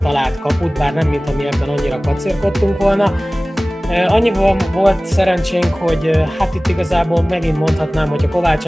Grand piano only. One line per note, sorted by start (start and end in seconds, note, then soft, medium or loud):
0.00 0.73 A3 medium
0.00 0.73 C4 medium
0.00 0.73 F4 medium
0.00 0.73 G4 medium
0.76 0.98 D3 loud
0.76 0.98 A3 medium
0.76 0.98 C4 medium
0.76 0.98 F4 medium
0.76 0.98 G4 loud
1.01 1.75 D3 medium
1.01 1.75 A3 medium
1.01 1.75 D4 medium
1.01 1.75 E4 medium
1.01 1.75 F#4 medium
1.78 2.78 D3 medium
1.78 2.78 A3 medium
1.78 2.78 D4 medium
1.78 2.78 E4 medium
1.78 2.78 F#4 loud
2.81 3.03 E3 loud
2.81 3.03 A3 medium
2.81 3.04 D4 medium
2.81 3.03 E4 medium
2.81 3.03 F#4 loud
3.06 3.80 E3 medium
3.06 3.80 A3 medium
3.06 3.80 C4 medium
3.06 3.80 E4 medium
3.06 3.80 A4 medium
3.83 4.71 E3 medium
3.83 4.71 A3 medium
3.83 4.71 C4 medium
3.83 4.71 E4 medium
3.83 4.71 A4 loud
4.73 5.09 E3 medium
4.73 5.09 A3 medium
4.73 5.09 C4 medium
4.73 5.09 E4 medium
4.73 5.09 A4 medium
5.12 5.86 A3 medium
5.12 5.86 C4 medium
5.12 5.86 F4 medium
5.12 5.86 G4 medium
5.89 6.88 A3 medium
5.89 6.88 C4 medium
5.89 6.88 F4 medium
5.89 6.88 G4 medium
6.91 7.14 A3 loud
6.91 7.14 C4 medium
6.91 7.14 F4 medium
6.91 7.14 G4 loud
7.17 7.91 A3 medium
7.17 7.91 C4 medium
7.17 7.91 F4 medium
7.17 7.91 G4 medium
7.94 8.64 A3 medium
7.94 8.64 C4 medium
7.94 8.64 F4 medium
7.94 8.64 G4 loud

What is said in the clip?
talált kaput, bár nem, mint mi ebben annyira kacérkodtunk volna. Annyiban volt szerencsénk, hogy hát itt igazából megint mondhatnám, hogy a Kovács